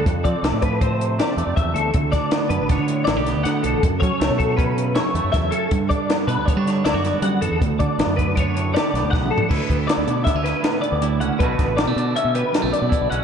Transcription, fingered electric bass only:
\new Staff \with { instrumentName = "Fingered electric bass" } { \clef bass \time 5/4 \key d \major \tempo 4 = 158 f,8 f16 r16 c,16 a,2 r16 e,16 f,16 e,8 d,8 | d,8 r4 fis,16 a,,8 d8. a,,16 b,,8 d,16 d8 b,,16 a,,16 | fis,8 fis16 r16 cis,16 b,2 r16 e,16 fis,16 e,8 r8 | g,8 r4 b,16 d,8 g8. d,16 fis,8 g,16 g8 fis,16 e,16 |
d,8 d16 r16 a,,16 fis,2 r16 b,,16 d,16 b,,8 r8 | d,16 r16 d,8 r16 d,16 b,8 r16 d,8 r4 d,8. cis,16 r16 | b,,8 a,,8. b,16 b,8 r16 b,8 r8 b,,16 r16 b,16 r16 b,,16 b,,16 r16 | }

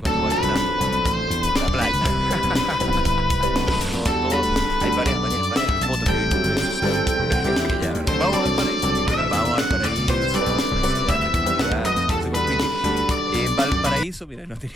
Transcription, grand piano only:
\new Staff \with { instrumentName = "Grand piano" } { \time 4/4 \key d \mixolydian \tempo 4 = 120 << { r1 | r1 | r1 | r4. a''8 g''8 fis''8 e''4 |
r1 | r1 | r1 | } \\ { <fis c' d' a'>8 <f fis c' d' a'>8. r16 <fis c' d' a'>4.~ <fis c' d' a'>16 r8. | <g c' e' b'>8 <g c' e' b'>8. r16 <g c' e' b'>4 r16 <g c' e' b'>16 <a dis' fis' b'>8. r16 | <g d' fis' a'>8 <g d' fis' a'>8. r16 <g d' fis' a'>4.~ <g d' fis' a'>16 r8. | <g c' e' a'>8 <fis g c' e'>8. r16 <g c' e' a'>4 r16 <g c' e' g'>4 r16 |
<fis c' d' a'>8 <fis c' d' a'>8. r16 <fis c' d' a'>4.~ <fis c' d' a'>16 r8. | <g c' e' b'>8 <g c' e' a' b'>8. r16 <g c' e' b'>4 r16 <g c' e' b'>16 <a dis' fis' b'>8. r16 | <g d' fis' a'>8 <g d' fis' a'>8. r16 <g d' fis' a'>4.~ <g d' fis' a'>16 r8. | } >> }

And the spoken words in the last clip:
Cuando va trotando por, por la playa. todo, hay varias, varias, varias fotos que he visto en redes sociales de, de Quique Yabra. vamos al paraíso, Nicolás. Vamos al paraíso, vamos al paraíso, ya tranquilidad, no se, no se complique. En Valparaíso, mira, no